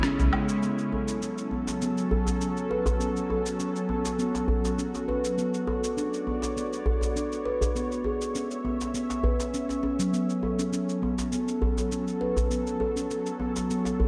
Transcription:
Already playing: C#3 G#3 C#4 E4
0.03 C#4, cross-stick, cabasa
0.19 B1, djembe slap, cabasa
0.33 G#3, djembe slap, djembe tone, low woodblock
0.49 cabasa
0.62 F#3 B3 C#4 A4, cabasa
0.78 cabasa
0.92 A4, djembe tone
1.08 cabasa
1.22 C#4, cabasa
1.38 cabasa
1.51 B3, djembe tone
1.67 djembe slap, cabasa
1.82 B3, cabasa
1.98 cabasa
2.11 A4, djembe bass
2.26 djembe tone, cabasa
2.41 C#4, cabasa
2.57 cabasa
2.70 B4, djembe slap
2.86 djembe tone, djembe bass, cabasa
3.00 B3 F#4, cabasa
3.16 cabasa
3.30 A4, djembe tone
3.46 cabasa
3.60 C#4, cabasa
3.76 cabasa
3.89 B3, djembe tone
4.05 djembe slap, cabasa
4.19 B3, cabasa
4.35 djembe slap, cabasa
4.48 A4, djembe bass
4.65 djembe slap, cabasa
4.78 C#4, cabasa
4.95 djembe slap, cabasa
5.08 B4, djembe slap, djembe tone
5.25 cabasa
5.38 B3 C#5 D5, cabasa
5.54 cabasa
5.67 A4, djembe tone
5.84 cabasa
5.97 D4, cabasa
6.14 cabasa
6.27 B3, djembe tone
6.42 djembe slap, cabasa
6.57 B3, cabasa
6.73 cabasa
6.86 A4, djembe bass
7.01 djembe tone, cabasa
7.16 D4, cabasa
7.32 cabasa
7.45 B4, djembe slap
7.61 djembe tone, djembe bass, cabasa
7.75 B3 C#4 E5, cabasa
7.92 cabasa
8.04 G#4, djembe tone
8.21 cabasa
8.35 C#4, cabasa
8.51 cabasa
8.65 B3, djembe tone
8.81 djembe slap, cabasa
8.94 B3, cabasa
9.10 djembe slap, cabasa
9.23 B4, djembe bass
9.40 djembe slap, cabasa
9.54 C#4, cabasa
9.69 djembe slap, cabasa
9.83 C#4, djembe slap, djembe tone
9.99 F#3, cabasa
10.13 F#3 B3 A4, cabasa
10.29 cabasa
10.43 A4, djembe tone
10.59 C#4, cabasa
10.72 C#4, cabasa
10.89 cabasa
11.02 B3, djembe tone
11.18 djembe slap, cabasa
11.32 B3, cabasa
11.48 cabasa
11.62 A4, djembe bass
11.77 djembe tone, cabasa
11.91 C#4, cabasa
12.08 cabasa
12.21 B4, djembe slap
12.36 djembe tone, djembe bass, cabasa
12.51 B3, cabasa
12.67 cabasa
12.80 A4, djembe tone
12.96 C#4, cabasa
13.10 C#4, cabasa
13.26 cabasa
13.40 B3, djembe tone
13.56 djembe slap, cabasa
13.70 B3, cabasa
13.85 djembe slap, cabasa
14.00 A4, djembe bass

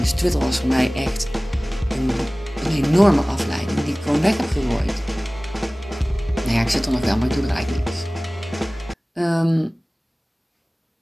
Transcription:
Already playing: G#4 A#4 C5 F5
0.04 G#1, kick, ride
0.14 kick
0.22 ride
0.32 C2, kick
0.41 snare, ride
0.52 snare
0.61 ride
0.70 snare
0.79 snare, ride
0.97 ride
1.06 D#1, snare, ride
1.26 ride
1.34 snare, ride
1.53 D#1 C#5 D#5 F5, kick, ride
1.63 snare
1.71 snare, ride
1.82 G#1, kick
1.91 snare, ride
1.99 snare
2.09 snare, ride
2.14 snare, ride
2.19 snare, ride
2.27 ride
2.46 ride
2.57 snare
2.65 A#1, snare, ride
2.83 snare, ride
2.93 snare, ride
3.01 C2 A#4 E5, snare, ride
3.12 snare, ride
3.21 snare
3.30 E2, ride
3.40 snare, ride
3.49 snare
3.58 ride
3.68 snare
3.77 snare, ride
3.87 snare
3.95 ride
4.06 snare
4.14 C2, snare, ride
4.24 snare, ride
4.32 E2, snare, ride
4.42 snare, ride
4.51 F1 G4 G#4 D#5 F5, kick, crash, ride
4.61 snare
4.70 snare, ride
4.80 G#1, kick
4.89 snare, ride
4.99 snare
5.07 snare, ride
5.17 snare
5.25 ride
5.44 ride
5.54 snare
5.63 C2, snare, ride
5.82 ride
5.91 snare
6.01 F1, kick, ride
6.10 kick
6.19 ride
6.29 G#1, kick
6.37 snare, ride
6.47 snare
6.56 ride
6.66 snare
6.74 snare, ride
6.93 ride
7.03 C2, snare, ride
7.21 ride
7.31 snare, ride
7.49 C#2 G#4 C5 C#5, kick, ride
7.59 snare
7.68 snare, ride
7.78 F2, kick
7.86 snare, ride
7.96 snare
8.05 ride
8.15 snare
8.24 ride
8.43 ride
8.53 snare
8.61 G#1, snare, ride
8.80 ride
8.89 snare

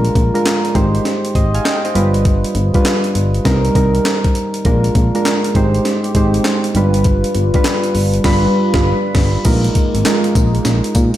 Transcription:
Already playing: G#3 D4 F4 A#4
0.05 closed hi-hat
0.15 A#1, kick, closed hi-hat
0.34 G#3 D4 F4 A#4, closed hi-hat
0.46 snare, clap, closed hi-hat
0.65 closed hi-hat
0.75 G#1 G#3 D#4 G4 C5, kick, closed hi-hat
0.95 closed hi-hat
1.05 snare, closed hi-hat
1.25 closed hi-hat
1.35 G#1 C5 D#5, kick, closed hi-hat
1.54 F5 G#5, closed hi-hat
1.65 D#5 G5, snare, clap, closed hi-hat
1.84 C5 D#5, closed hi-hat
1.95 G1 G3 D4 F4 B4, closed hi-hat
2.14 closed hi-hat
2.25 kick, closed hi-hat
2.44 closed hi-hat
2.55 G1, closed hi-hat
2.74 G3 D4 F4 B4, kick, closed hi-hat
2.85 snare, clap, closed hi-hat
3.04 closed hi-hat
3.15 G1, closed hi-hat
3.34 closed hi-hat
3.45 C2 G3 C4 D#4 A#4, kick, snare, closed hi-hat
3.65 closed hi-hat
3.75 C2 G3 C4 D#4 A#4, kick, closed hi-hat
3.95 closed hi-hat
4.05 snare, clap, closed hi-hat
4.24 kick, closed hi-hat
4.35 closed hi-hat
4.54 closed hi-hat
4.65 A#1 G#3 A#3 D4 F4 A#4, kick, closed hi-hat
4.84 closed hi-hat
4.95 A#1, kick, closed hi-hat
5.15 G#3 D4 F4 A#4, closed hi-hat
5.25 snare, clap, closed hi-hat
5.44 closed hi-hat
5.55 G#1 G#3 C4 D#4 G4 C5, kick, closed hi-hat
5.74 closed hi-hat
5.85 snare, closed hi-hat
6.04 closed hi-hat
6.15 G#1 G#3 D#4 G4 C5, kick, closed hi-hat
6.34 closed hi-hat
6.44 snare, clap, closed hi-hat
6.64 closed hi-hat
6.75 G1 G3 D4 F4 B4, closed hi-hat
6.94 closed hi-hat
7.04 kick, closed hi-hat
7.24 closed hi-hat
7.35 G1, closed hi-hat
7.54 G3 D4 F4 B4, kick, closed hi-hat
7.64 snare, clap, closed hi-hat
7.84 closed hi-hat
7.95 G1, open hi-hat
8.14 closed hi-hat
8.24 G1 G3 D4 F4 B4 B5, kick, snare, crash
8.74 G1 G3 D4 F4 B4 B5, kick, snare
9.15 G1, kick, snare, crash
9.45 A#1 G#3 A#3 D#4 F4 A#4, kick, closed hi-hat, crash, tambourine
9.64 closed hi-hat
9.75 kick, closed hi-hat
9.95 G#1, closed hi-hat
10.05 G#3 D#4 F4 A#4, snare, clap, closed hi-hat, tambourine
10.24 closed hi-hat
10.35 A#1, kick, closed hi-hat, tambourine
10.55 closed hi-hat
10.65 A#1, snare, closed hi-hat, tambourine
10.84 closed hi-hat
10.95 A#2, kick, closed hi-hat, tambourine
11.14 closed hi-hat

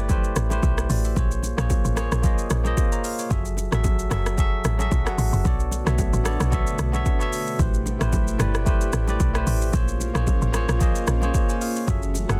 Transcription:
Already playing: G1 A3 E4 G4 B4 C5 D5
0.08 A3 E4 G4 B4 C5, kick, low conga, shaker
0.24 shaker
0.36 A1, cross-stick, high bongo, shaker
0.49 A3 E4 G4 B4 C5, low bongo, shaker
0.63 B1 E4 C5, kick, high bongo, shaker
0.78 cross-stick, shaker
0.90 A1 F#4 D5, open hi-hat, shaker
1.04 G4 E5, shaker
1.15 A#1 A#3 F4 G#4 C5 C#5, kick, low conga, shaker
1.31 shaker
1.43 low bongo, shaker
1.57 A#1 A#3 F4 G#4 C5 C#5, cross-stick, shaker
1.70 kick, high bongo, low bongo, low conga, shaker
1.85 A1, shaker
1.95 A#3 F4 G#4 C5 C#5, cross-stick, low bongo, shaker
2.12 A#1, cross-stick, shaker
2.22 A#3 F4 G#4 C5 D#5, kick, low conga, shaker
2.38 shaker
2.50 A#1, cross-stick, high bongo, shaker
2.64 A#3 F4 G#4 C5 D#5, low bongo, shaker
2.77 kick, high bongo, shaker
2.92 C#5 A#5, shaker
3.04 G#4 F5, open hi-hat, shaker
3.19 F4 C#5, shaker
3.29 F#1 F#3 F#4 G#4 A4 E5, kick, low conga, shaker
3.45 shaker
3.57 low bongo, shaker
3.71 A1 F#3 F#4 G#4 A4 E5, cross-stick, shaker
3.84 kick, high bongo, low bongo, low conga, shaker
3.99 shaker
4.10 F#1 F#3 F#4 G#4 A4 E5, cross-stick, low bongo, shaker
4.26 cross-stick, shaker
4.37 F#3 F#4 G#4 A4 E5, kick, low conga, shaker
4.64 A1, cross-stick, high bongo, shaker
4.78 F#3 F#4 G#4 A4 E5, low bongo, shaker
4.91 B1, kick, high bongo, shaker
5.05 F#3 F#4 G#4 A4 F#5, cross-stick, shaker
5.18 A1, open hi-hat, shaker
5.33 F#1, shaker
5.44 B1 B2 D3 A3 B3 D4 F#4 A4 C#5 D5, kick, low conga, shaker
5.60 shaker
5.71 low bongo, shaker
5.85 B1 B3 F#4 A4 C#5 E5, cross-stick, shaker
5.98 kick, high bongo, low bongo, low conga, shaker
6.13 A1, shaker
6.24 B3 F#4 A4 C#5 D5, cross-stick, low bongo, shaker
6.40 B1, cross-stick, shaker
6.51 B3 F#4 A4 C#5 E5, kick, low conga, shaker
6.67 shaker
6.79 B1, cross-stick, high bongo, shaker
6.92 B3 F#4 A4 C#5 E5, low bongo, shaker
7.06 kick, high bongo, shaker
7.19 B3 F#4 A4 C#5 E5, shaker
7.33 open hi-hat, shaker
7.47 shaker
7.58 A1 A3 E4 G4 B4 C5, kick, low conga, shaker
7.74 shaker
7.86 low bongo, shaker
7.99 A1 A3 E4 G4 B4 C5, cross-stick, shaker
8.13 kick, high bongo, low bongo, low conga, shaker
8.28 shaker
8.38 G1 A3 E4 G4 B4 D5, cross-stick, low bongo, shaker
8.55 cross-stick, shaker
8.65 A3 E4 G4 B4 C5, kick, low conga, shaker
8.81 shaker
8.93 A1, cross-stick, high bongo, shaker
9.07 A3 E4 G4 B4 D5, low bongo, shaker
9.20 B1, kick, high bongo, shaker
9.34 A3 E4 G4 B4 C5, cross-stick, shaker
9.47 A1, open hi-hat, shaker
9.62 shaker
9.72 A#1 A#3 C#4 F4 G#4 C5 C#5, kick, low conga, shaker
9.88 shaker
10.00 low bongo, shaker
10.14 A#1 A#3 F4 G#4 C5 C#5, cross-stick, shaker
10.27 kick, high bongo, low bongo, low conga, shaker
10.42 A1, shaker
10.53 A#3 F4 G#4 C5 C#5, cross-stick, low bongo, shaker
10.69 A#1, cross-stick, shaker
10.79 A#3 F4 G#4 C5 D#5, kick, low conga, shaker
10.95 shaker
11.07 A#1, cross-stick, high bongo, shaker
11.21 A#3 F4 G#4 C5 C#5, low bongo, shaker
11.34 kick, high bongo, shaker
11.49 C5 G#5, shaker
11.61 G#4 F5, open hi-hat, shaker
11.76 F4 C#5, shaker
11.87 F#1 E3 F#3 A3 F#4 G#4 A4 E5, kick, low conga, shaker
12.02 shaker
12.14 low bongo, shaker
12.28 F#1 F#3 F#4 G#4 A4 F#5, cross-stick, shaker

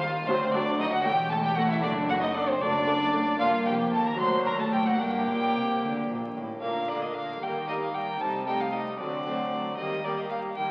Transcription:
Already playing: D#2 C4 G4
0.01 G3 F4 F5
0.23 A3 F#4
0.28 D2 F#3 C4 C5
0.54 F#3 D4 D5
0.79 F#3 D#4 D#5
0.93 F#4 F#5
1.01 A3 C#4 E4 G5
1.05 E1 E2 A3 G4 G5
1.31 A3 A4 A5
1.43 G4 G5
1.55 A3 F#4 F#5
1.69 E4 E5
1.78 A3 D4
1.83 F#1 F#2 A3 D5
2.08 A3 F#4 F#5
2.21 D#4 D#5
2.34 A3 D4 D5
2.48 C4 C5
2.59 F#1 F#2 A3 D4 D5
2.87 A3
3.14 A3
3.36 G2 A#3 D4 F4
3.40 G1 G2 F5
3.66 F1 F2 G4 G5
3.92 D#2 A4 A5
4.05 A#4 A#5
4.16 A3 D4 F#4
4.20 D2 F#3 C5 C6
4.45 D#2 A#4 A#5
4.58 A3 A4 A5
4.72 F#1 F#2 G4 G5
4.86 F#4 F#5
4.95 A#3 D4 G4
4.99 G1 G2 A#3 G5
5.26 A#1 A#2
5.54 C2 C3
5.81 D2 D3
6.08 A#1 A#2
6.35 A1 A2
6.60 A#2 D3 A#3 A#4 F5
6.88 D3 A#3 D4 F4 A#4 D5
7.02 D#5
7.14 D3 A#3 A#4 F5
7.40 D#3 G3 A#3 A#4 G5
7.67 G3 A#3 D#4 A#4 D#5
7.82 F5
7.93 G3 A#3 A#4 G5
8.20 C3 G3 D#4 A4 A5
8.46 G3 A3 D#4 G4 A4 G5
8.60 F5
8.72 G3 D#4 A4 D#5
8.99 D3 F#3 C4 A4 D5
9.24 F#3 A3 C4 F#4 A4
9.51 F#3 C4 A4
9.77 D#3 G3 A#3 G4 D#5
10.04 G3 A#3 G4 D5
10.18 D#5
10.29 G3 A#3 G4 F5
10.55 D#3 G3 A#3 G4 G5

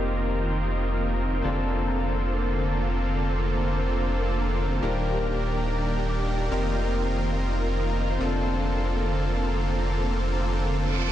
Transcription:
Already playing: F1 D#3 A#3 C4 D#4 F4 G4 A#4 C5 D#5 F5 G5 D#6
0.08 A#4
0.18 D#6
0.29 A#5
0.39 D#5
0.50 C5
0.60 D#5
0.71 D#5
0.81 C5
0.92 A#4
1.02 D#6
1.13 A#5
1.24 D#5
1.34 C5
1.43 F1 D3 A#3 C4 D4 F4 A4 C5 D6
1.56 C5
1.66 A#4
1.77 A4
1.87 A#5
1.98 F5
2.08 C5
2.19 A#4
2.29 C5
2.40 C5
2.50 A#4
2.61 A4
2.71 A#5
2.82 F5
2.92 C5
3.03 A#4
3.14 A4
3.25 C5
3.35 A#4
3.46 A4
3.56 A#5
3.67 F5
3.77 C5
3.88 A#4
3.98 C5
4.09 C5
4.19 A#4
4.30 A4
4.40 A#5
4.51 F5
4.62 C5
4.72 A#4
4.81 D#1 D#3 G3 A#3 D4 F4 G4 A#4 D5 G5
4.94 D5
5.04 A#4
5.15 G4
5.25 D6
5.36 G5
5.46 D5
5.57 A#4
5.67 D5
5.78 D5
5.88 D5
5.99 G4
6.09 D6
6.20 G5
6.31 D5
6.42 A#4
6.50 F1 D#3 A#3 C4 D#4 F4 G4 A#4 F5
6.63 D#5
6.73 C5
6.84 A#4
6.94 D#6
7.05 A#5
7.15 D#5
7.26 C5
7.36 D#5
7.47 D#5
7.57 D#5
7.68 A#4
7.78 D#6
7.89 A#5
8.00 D#5
8.11 C5
8.19 F1 D3 A#3 C4 D4 F4 A4 C5 D6
8.32 C5
8.42 A#4
8.53 A4
8.63 A#5
8.74 F5
8.84 C5
8.95 A#4
9.05 C5
9.16 C5
9.26 C5
9.37 A4
9.47 A#5
9.58 F5
9.68 C5
9.79 A#4
9.90 A4
10.01 C5
10.11 A#4
10.22 A4
10.32 A#5
10.43 F5
10.53 C5
10.64 A#4
10.74 C5, reverse cymbal
10.85 C5
10.95 C5
11.06 A4

